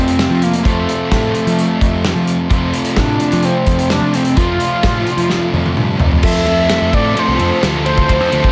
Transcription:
0.00 0.26 F2 medium
0.00 0.63 F2 medium
0.00 0.63 C3 medium
0.00 0.65 F3 medium
0.00 0.65 A3 medium
0.00 0.44 C4 loud
0.00 0.66 C4 medium
0.00 0.67 F4 medium
0.08 closed hi-hat medium
0.19 snare loud
0.19 closed hi-hat medium
0.30 0.50 F3 medium
0.42 0.65 A#3 medium
0.42 closed hi-hat medium
0.53 closed hi-hat medium
0.64 2.49 F2 medium
0.64 0.85 F2 loud
0.64 2.49 C3 medium
0.64 2.50 F3 medium
0.64 2.51 A3 medium
0.64 1.09 A3 medium
0.64 2.52 C4 loud
0.64 2.53 F4 medium
0.64 kick loud
0.64 closed hi-hat medium
0.89 closed hi-hat medium
1.11 1.32 A2 medium
1.11 1.33 A3 medium
1.11 kick medium
1.11 snare loud
1.11 closed hi-hat medium
1.34 2.23 A3 medium
1.34 closed hi-hat medium
1.47 1.67 F3 loud
1.47 closed hi-hat medium
1.59 closed hi-hat medium
1.81 2.12 F2 medium
1.81 kick medium
1.81 closed hi-hat medium
2.05 snare loud
2.05 closed hi-hat medium
2.15 2.36 F3 medium
2.27 closed hi-hat medium
2.49 4.35 F2 medium
2.49 2.71 F2 loud
2.49 4.35 C3 medium
2.49 4.37 F3 medium
2.49 4.37 A3 medium
2.49 4.39 C4 medium
2.49 6.20 F4 medium
2.49 4.39 F4 loud
2.49 6.20 D5 medium
2.49 6.20 A5 medium
2.49 6.20 C6 medium
2.49 kick loud
2.49 closed hi-hat medium
2.74 closed hi-hat medium
2.85 closed hi-hat medium
2.96 3.17 A2 medium
2.96 3.46 D4 medium
2.96 kick medium
2.96 snare loud
2.96 closed hi-hat medium
3.20 closed hi-hat medium
3.32 3.53 F3 loud
3.32 closed hi-hat medium
3.43 3.91 C4 medium
3.43 closed hi-hat medium
3.66 3.97 F2 medium
3.66 kick medium
3.66 closed hi-hat medium
3.79 closed hi-hat medium
3.90 4.16 D4 loud
3.90 snare loud
3.90 closed hi-hat medium
4.02 4.22 F3 loud
4.14 4.38 C4 medium
4.14 snare soft
4.14 closed hi-hat medium
4.25 closed hi-hat medium
4.36 6.21 F2 medium
4.36 4.57 F2 loud
4.36 6.22 C3 medium
4.36 6.22 F3 medium
4.36 6.22 A3 medium
4.36 6.23 C4 medium
4.36 5.77 F4 loud
4.36 6.23 F4 medium
4.36 kick loud
4.36 closed hi-hat medium
4.60 closed hi-hat medium
4.83 5.04 A2 medium
4.83 kick medium
4.83 snare loud
4.83 closed hi-hat medium
5.07 closed hi-hat medium
5.17 5.38 F3 medium
5.17 closed hi-hat medium
5.30 snare medium
5.53 5.73 F2 medium
5.53 high tom medium
5.66 high tom medium
5.77 5.98 G2 medium
5.77 mid tom medium
6.00 6.21 F2 medium
6.00 floor tom loud
6.11 floor tom medium
6.23 6.44 F2 medium
6.23 6.45 F3 medium
6.23 6.45 A3 medium
6.23 6.46 C4 medium
6.23 8.51 F4 medium
6.23 6.46 F4 loud
6.23 8.51 A4 medium
6.23 6.47 A4 loud
6.23 6.95 E5 loud
6.23 8.51 C6 medium
6.23 8.51 D6 medium
6.23 kick loud
6.23 crash loud
6.46 6.77 F2 medium
6.46 6.67 F3 medium
6.46 6.68 A3 medium
6.46 6.69 C4 medium
6.46 6.69 F4 medium
6.46 6.69 A4 medium
6.46 ride medium
6.69 6.90 F3 medium
6.69 6.91 A3 medium
6.69 6.91 C4 medium
6.69 6.92 F4 loud
6.69 6.93 A4 medium
6.69 snare loud
6.69 ride loud
6.81 6.91 F2 medium
6.92 7.14 A2 medium
6.92 7.14 F3 medium
6.92 7.14 A3 medium
6.92 7.15 C4 medium
6.92 7.15 F4 loud
6.92 7.16 A4 medium
6.92 7.20 D5 loud
6.92 kick medium
6.92 ride medium
7.15 7.36 F3 loud
7.15 7.37 A3 loud
7.15 7.38 C4 loud
7.15 7.39 F4 loud
7.15 7.39 A4 medium
7.15 7.64 C5 medium
7.15 ride loud
7.28 7.38 C2 medium
7.38 7.50 F2 medium
7.38 7.59 F3 medium
7.38 7.60 A3 medium
7.38 7.60 C4 medium
7.38 7.60 F4 medium
7.38 7.61 A4 medium
7.38 ride medium
7.60 8.20 D2 medium
7.60 7.82 F3 medium
7.60 7.83 A3 medium
7.60 7.84 C4 medium
7.60 7.84 F4 medium
7.60 7.85 A4 medium
7.60 snare loud
7.60 ride loud
7.84 8.06 F3 medium
7.84 8.07 A3 medium
7.84 8.08 C4 medium
7.84 8.08 F4 loud
7.84 8.09 A4 loud
7.84 8.51 C5 loud
7.84 ride medium
7.98 kick medium
8.08 8.31 F3 loud
8.08 8.31 A3 medium
8.08 8.32 C4 loud
8.08 8.32 F4 loud
8.08 8.33 A4 loud
8.08 kick medium
8.08 ride loud
8.20 8.31 F2 medium
8.32 8.42 D2 medium
8.32 8.51 F3 medium
8.32 8.51 A3 medium
8.32 8.51 C4 medium
8.32 8.51 F4 loud
8.32 8.51 A4 medium
8.32 ride medium
8.44 kick medium

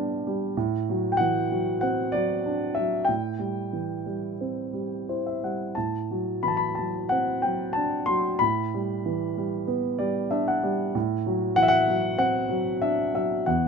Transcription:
0.00 0.52 A2 medium
0.00 0.57 E3 soft
0.00 0.27 G3 soft
0.00 0.52 B3 soft
0.00 0.55 D4 medium
0.27 0.56 G3 medium
0.57 3.06 A2 medium
0.90 1.50 F#3 medium
1.12 1.19 G5 medium
1.17 2.43 E3 soft
1.17 1.80 F#5 medium
1.52 2.13 F#3 soft
1.81 3.05 C4 soft
1.81 2.15 F#5 medium
2.12 2.76 F#3 soft
2.12 2.78 D5 medium
2.46 3.07 D4 soft
2.75 3.08 F#3 soft
2.75 3.08 E5 medium
3.05 5.71 A2 medium
3.05 4.33 G5 medium
3.39 4.05 G3 soft
3.73 5.03 E3 soft
4.06 4.72 G3 soft
4.41 5.72 C4 soft
4.73 5.42 G3 soft
5.09 5.74 E4 soft
5.09 5.24 C5 soft
5.26 5.41 E5 soft
5.43 5.75 G3 soft
5.43 5.74 F#5 soft
5.75 8.37 A2 soft
5.75 6.45 A5 medium
6.11 6.77 F#3 soft
6.43 7.72 E3 soft
6.43 6.49 B5 medium
6.48 6.56 A5 medium
6.57 6.75 B5 medium
6.75 7.43 F#3 soft
6.75 7.10 A5 medium
7.09 8.38 C4 soft
7.09 7.43 F#5 medium
7.42 8.06 F#3 soft
7.42 7.76 G5 medium
7.73 8.39 D4 soft
7.73 8.08 A5 medium
8.06 8.39 F#3 soft
8.06 8.40 C6 medium
8.39 10.91 A2 medium
8.39 9.63 B5 medium
8.74 9.36 G3 medium
9.06 10.29 E3 medium
9.37 9.98 G3 soft
9.67 10.91 B3 medium
9.99 10.62 G3 medium
9.99 10.29 D5 medium
10.31 10.92 D4 medium
10.31 10.46 E5 medium
10.48 10.92 F#5 medium
10.63 10.94 G3 medium
10.95 13.44 A2 medium
11.26 11.86 F#3 medium
11.56 12.79 E3 soft
11.56 11.63 F#5 loud
11.63 11.70 E5 medium
11.68 12.17 F#5 loud
11.88 12.48 F#3 medium
12.18 13.43 C4 soft
12.18 12.84 F#5 loud
12.49 13.12 F#3 soft
12.82 13.45 D4 medium
12.82 13.14 E5 medium
13.14 13.46 F#3 soft
13.14 13.48 E5 medium
13.46 13.68 E2 medium
13.46 13.68 F#5 medium

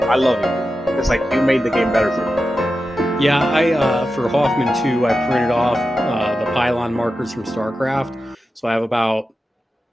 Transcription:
0.02 0.44 F2 medium
0.02 0.22 A#4 medium
0.02 0.23 C#5 medium
0.22 0.43 C5 medium
0.22 0.44 D#5 medium
0.43 0.84 F3 soft
0.43 0.84 A#3 soft
0.43 0.84 C#4 medium
0.43 0.84 C#5 medium
0.43 0.87 F5 loud
0.87 1.27 F3 medium
0.87 1.27 A#3 soft
0.87 1.27 C#4 medium
0.87 0.98 C#5 medium
0.98 1.09 A#4 medium
1.09 1.20 C5 medium
1.21 1.31 C#5 medium
1.31 1.72 C2 medium
1.31 1.71 C5 medium
1.31 1.73 D#5 loud
1.73 2.13 F3 medium
1.73 2.13 A3 medium
1.73 2.13 C4 medium
1.73 1.94 C5 medium
1.73 1.94 F5 loud
1.94 2.25 C5 medium
1.94 2.26 D#5 loud
2.17 2.54 F3 medium
2.17 2.54 A3 medium
2.17 2.54 C4 medium
2.27 2.37 C5 medium
2.37 2.56 A#4 medium
2.37 2.57 C#5 medium
2.57 2.98 F2 medium
2.57 2.96 A4 medium
2.57 2.99 C5 loud
2.97 3.38 F3 medium
2.97 3.38 A3 medium
2.97 3.38 C4 medium
2.97 3.39 F4 medium
2.97 3.41 A4 loud
3.41 3.80 F3 medium
3.41 3.80 A3 medium
3.41 3.81 C4 medium
3.41 3.81 C5 medium
3.41 3.84 F5 loud
3.82 4.24 C#2 medium
3.82 4.42 A#4 medium
3.82 4.45 C#5 loud
4.26 4.64 F3 medium
4.26 4.65 A#3 medium
4.44 4.66 F#5 medium
4.44 4.67 A#5 loud
4.66 5.07 F3 medium
4.66 5.08 A#3 medium
4.66 5.08 F5 medium
4.66 5.10 G#5 loud
5.09 5.52 D#2 medium
5.09 5.30 D#5 medium
5.09 5.31 F#5 loud
5.31 5.62 F5 medium
5.31 5.64 G#5 loud
5.55 5.96 F#3 medium
5.55 5.96 A#3 medium
5.55 5.97 C4 medium
5.63 5.75 F5 medium
5.75 5.97 D#5 medium
5.75 5.99 F#5 medium
5.97 6.43 F#3 soft
5.97 6.43 A#3 medium
5.97 6.43 C4 medium
5.97 6.21 C#5 medium
5.97 6.22 F5 loud
6.21 6.44 C5 medium
6.21 6.46 D#5 medium
6.46 6.94 F2 medium
6.46 8.35 A4 medium
6.46 8.35 C5 medium
6.95 7.42 F3 soft
6.95 7.42 A3 soft
6.95 7.42 C4 medium
7.47 7.91 F3 soft
7.47 7.91 A3 soft
7.47 7.91 C4 soft
7.94 8.35 C2 medium

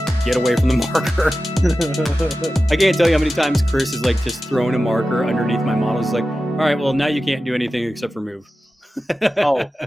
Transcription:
0.00 0.54 D3 medium
0.00 0.54 G3 medium
0.00 0.54 A3 medium
0.00 0.54 B3 medium
0.00 0.56 A4 medium
0.00 4.55 E5 medium
0.00 4.55 E6 medium
0.08 kick loud
0.08 clap loud
0.08 closed hi-hat medium
0.21 closed hi-hat soft
0.33 closed hi-hat medium
0.46 closed hi-hat soft
0.57 4.50 D3 medium
0.57 4.50 F#3 medium
0.57 4.50 A3 medium
0.57 4.50 E4 medium
0.57 4.50 F#4 medium
0.57 kick loud
0.57 closed hi-hat medium
0.70 closed hi-hat soft
0.82 closed hi-hat medium
0.95 closed hi-hat soft
1.07 kick loud
1.07 clap loud
1.07 closed hi-hat medium
1.20 closed hi-hat soft
1.32 closed hi-hat medium
1.45 closed hi-hat soft
1.57 kick loud
1.57 closed hi-hat medium
1.69 closed hi-hat soft
1.81 closed hi-hat medium
1.94 closed hi-hat soft
2.06 kick loud
2.06 clap loud
2.06 closed hi-hat medium
2.19 closed hi-hat soft
2.31 closed hi-hat medium
2.44 closed hi-hat soft
2.56 kick loud
2.56 closed hi-hat medium
2.69 closed hi-hat soft
2.80 closed hi-hat medium
2.93 closed hi-hat soft
3.05 kick loud
3.05 clap loud
3.05 closed hi-hat medium
3.18 closed hi-hat soft
3.30 closed hi-hat medium
3.43 closed hi-hat soft
3.55 kick loud
3.55 closed hi-hat medium
3.68 closed hi-hat soft
3.80 closed hi-hat medium
3.93 closed hi-hat soft
4.05 kick loud
4.05 clap loud
4.05 closed hi-hat medium
4.17 closed hi-hat soft
4.29 closed hi-hat medium
4.42 closed hi-hat soft
4.54 8.01 D3 medium
4.54 8.01 F#3 medium
4.54 8.01 A3 medium
4.54 8.01 B3 medium
4.54 8.01 F#4 medium

